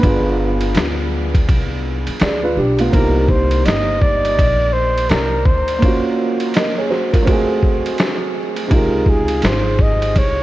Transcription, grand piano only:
0.00 2.14 B3 medium
0.00 2.15 D4 medium
0.04 2.17 F4 medium
0.04 2.18 G#4 medium
2.21 2.42 G#4 soft
2.21 2.42 D5 medium
2.43 2.56 F4 medium
2.43 2.56 B4 medium
2.57 2.78 D4 medium
2.57 2.78 G4 medium
2.80 3.14 B3 medium
2.80 3.14 F4 medium
2.89 5.76 A#3 medium
2.89 5.78 C4 medium
2.95 5.79 D#4 medium
2.95 5.80 G4 medium
5.79 7.22 A#3 medium
5.79 7.23 C#4 medium
5.84 6.54 F4 medium
5.84 6.55 F#4 medium
6.55 6.77 A#4 medium
6.55 6.76 D#5 medium
6.77 6.90 G#4 medium
6.77 6.90 C#5 medium
6.90 7.12 F#4 medium
6.90 7.11 C5 medium
7.12 7.47 F4 medium
7.12 7.47 A#4 medium
7.22 8.66 A3 medium
7.22 8.67 C4 medium
7.28 8.69 F#4 medium
7.28 8.70 G#4 medium
8.68 10.43 C3 medium
8.68 10.43 D#4 medium
8.72 10.43 F4 medium
8.72 10.43 G#4 medium

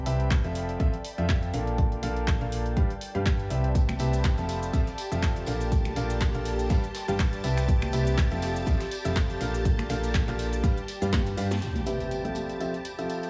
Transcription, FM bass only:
0.06 0.42 C2 medium
0.44 0.78 F1 medium
0.80 0.89 F1 loud
1.18 1.52 F2 loud
1.54 2.01 A#1 medium
2.03 2.38 A#1 medium
2.41 2.75 A#1 medium
2.77 2.86 G1 medium
3.15 3.48 G2 medium
3.51 3.97 C2 medium
4.00 4.35 C2 medium
4.38 4.71 F1 loud
4.73 4.83 F1 loud
5.12 5.45 F1 medium
5.47 5.94 A#1 loud
5.96 6.32 A#1 medium
6.35 6.68 A#1 loud
6.70 6.79 G1 loud
7.08 7.42 G1 medium
7.44 7.91 C2 loud
7.93 8.29 C2 medium
8.31 8.65 F1 loud
8.67 8.76 F1 loud
9.05 9.38 F1 loud
9.41 9.88 A#1 loud
9.90 10.25 A#1 medium
10.28 10.61 A#1 loud
10.64 10.73 G1 medium
11.02 11.35 G2 loud
11.37 11.60 G2 loud

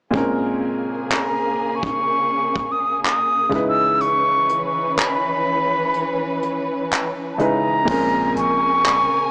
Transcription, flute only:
1.11 1.77 A#5 medium
1.76 2.73 C#6 loud
2.72 3.03 D#6 medium
3.04 3.64 D#6 loud
3.68 4.03 E6 loud
4.01 4.65 C#6 loud
4.66 4.96 C#6 medium
4.98 6.87 B5 medium
7.33 7.42 A5 medium
7.40 8.37 A#5 loud
8.37 9.31 C#6 loud

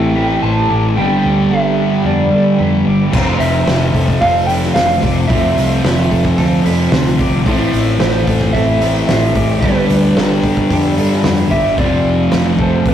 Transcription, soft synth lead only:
0.00 0.44 G5 loud
0.43 0.98 A5 loud
0.97 1.53 G5 loud
1.51 2.08 E5 loud
2.06 2.87 D5 loud
3.40 4.22 E5 loud
4.21 4.48 F5 loud
4.47 4.75 G5 loud
4.74 5.29 F5 loud
5.28 7.18 E5 loud
8.00 8.54 C5 loud
8.53 9.07 E5 loud
9.08 9.62 E5 loud
9.61 11.23 B4 loud
11.51 11.80 E5 loud
11.79 12.32 D5 loud
12.62 12.90 C5 medium
12.88 12.94 B4 loud

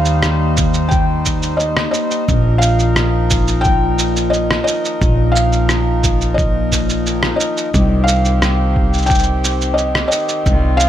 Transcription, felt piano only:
0.00 0.87 F5 loud
0.89 1.54 G5 loud
1.57 1.90 D#5 loud
1.91 2.63 D#5 loud
2.58 3.66 F5 loud
3.61 4.33 G5 loud
4.30 4.63 D#5 loud
4.64 5.36 D#5 loud
5.32 6.32 F5 loud
6.34 7.35 D#5 loud
7.36 8.08 D#5 loud
8.04 9.11 F5 loud
9.06 9.79 G5 loud
9.74 10.06 D#5 medium
10.08 10.80 D#5 loud
10.77 10.88 F5 loud

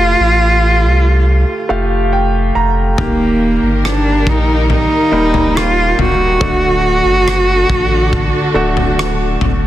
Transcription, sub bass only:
0.00 0.16 F1 medium
0.20 0.86 A1 medium
0.84 1.44 C2 medium
1.70 2.52 F1 medium
2.55 2.95 F1 medium
2.98 3.59 D#1 loud
3.62 4.28 G1 medium
4.27 4.87 A#1 medium
5.12 5.94 D#1 loud
5.98 6.38 D#1 medium
6.41 7.01 D1 loud
7.05 7.65 F#1 medium
7.70 8.30 A1 medium
8.55 9.37 D1 loud
9.41 9.66 F#1 medium

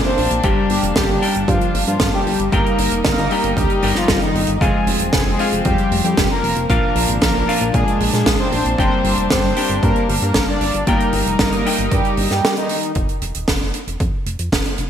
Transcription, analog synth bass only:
0.18 0.28 A#1 medium
0.31 0.41 A#1 medium
0.44 0.54 G1 loud
0.70 0.80 G1 loud
0.83 0.93 F1 medium
0.96 1.06 G1 loud
1.09 1.19 G1 medium
1.35 1.46 G1 medium
1.48 1.58 G2 loud
1.74 1.85 G1 loud
1.87 1.98 G2 medium
2.00 2.11 G1 loud
2.27 2.37 G1 medium
2.40 2.50 G1 medium
2.52 2.63 G1 loud
2.79 2.89 G1 loud
2.92 3.02 F1 medium
3.05 3.15 G1 loud
3.18 3.28 G1 medium
3.44 3.54 G1 medium
3.57 3.67 D2 loud
3.83 3.93 G1 medium
3.96 4.06 G1 medium
4.09 4.19 G1 loud
4.35 4.45 G1 medium
4.48 4.58 G1 medium
4.61 4.71 F1 loud
4.87 4.97 F1 loud
5.00 5.10 D#1 medium
5.13 5.24 F1 loud
5.26 5.37 F1 medium
5.52 5.63 F1 medium
5.65 5.76 F2 loud
5.91 6.02 F1 loud
6.04 6.15 F2 medium
6.18 6.28 F1 loud
6.44 6.54 F1 medium
6.56 6.67 F1 medium
6.70 6.80 A#1 loud
6.96 7.06 A#1 medium
7.09 7.19 G#1 medium
7.22 7.32 A#1 loud
7.35 7.45 A#1 medium
7.61 7.72 A#1 medium
7.74 7.84 A#2 loud
8.00 8.11 A#1 loud
8.13 8.24 A#2 medium
8.26 8.37 A#1 loud
8.53 8.63 A#1 loud
8.65 8.76 A#1 medium
8.79 8.89 G1 loud
9.05 9.15 G1 loud
9.18 9.28 F1 medium
9.31 9.41 G1 loud
9.44 9.54 G1 medium
9.70 9.80 G1 medium
9.83 9.93 G2 loud
10.09 10.19 G1 medium
10.22 10.32 G2 medium
10.35 10.45 G1 loud
10.61 10.71 G1 loud
10.74 10.85 G1 medium
10.87 10.98 G1 loud
11.13 11.24 G1 loud
11.27 11.37 F1 medium
11.39 11.50 G1 loud
11.53 11.63 G1 medium
11.79 11.89 G1 medium
11.92 12.02 G2 loud
12.18 12.28 G1 loud
12.31 12.41 G2 medium
12.96 13.06 F1 loud
13.22 13.32 F1 medium
13.35 13.45 D#1 medium
13.48 13.58 F1 loud
13.61 13.71 F1 medium
13.87 13.98 F1 medium
14.00 14.11 F2 loud
14.26 14.37 F1 medium
14.39 14.50 F2 medium
14.52 14.63 F1 loud
14.78 14.89 F1 medium

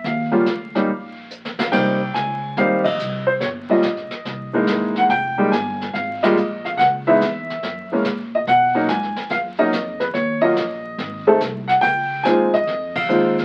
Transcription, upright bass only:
0.04 0.44 D#2 medium
0.47 0.86 D2 medium
0.88 1.69 A#1 medium
1.73 2.14 C2 medium
2.15 2.56 C#2 medium
2.57 2.98 D#2 medium
2.99 3.40 C2 medium
3.41 3.82 G1 medium
3.83 4.10 A#1 medium
4.12 muted upright bass stroke soft
4.25 4.66 C2 medium
4.67 5.08 G#1 medium
5.09 5.50 F1 medium
5.52 5.93 G1 medium
5.94 6.35 G#1 medium
6.36 6.77 A#1 medium
6.79 7.20 C#2 medium
7.21 7.62 E2 medium
7.62 8.03 F#2 medium
8.05 8.46 A#2 medium
8.47 8.88 B2 medium
8.88 9.15 G#2 medium
9.17 muted upright bass stroke soft
9.30 9.71 F#2 medium
9.72 10.13 F2 medium
10.14 10.55 D#2 medium
10.56 10.97 A#1 medium
10.98 11.39 G#1 medium
11.40 11.82 C2 medium
11.82 12.23 C#2 medium
12.25 12.51 D#2 medium
12.54 muted upright bass stroke soft
12.67 13.08 F2 medium
13.09 13.44 D#2 medium

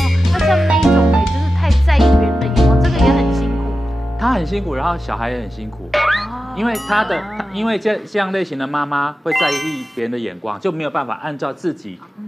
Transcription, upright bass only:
0.00 0.38 F2 medium
0.39 0.81 F#2 medium
0.82 1.25 D#2 medium
1.26 1.68 F2 medium
1.69 2.12 C#2 medium
2.12 2.55 D#2 medium
2.56 2.98 C2 medium
2.99 7.64 A#1 medium

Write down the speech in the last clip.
那像那一种呢，就是太在意别人的眼光，这个也很辛苦。他很辛苦，然后小孩也很辛苦，因为他的，因为这这样类型的妈妈会在意别人的眼光，就没有办法按照自己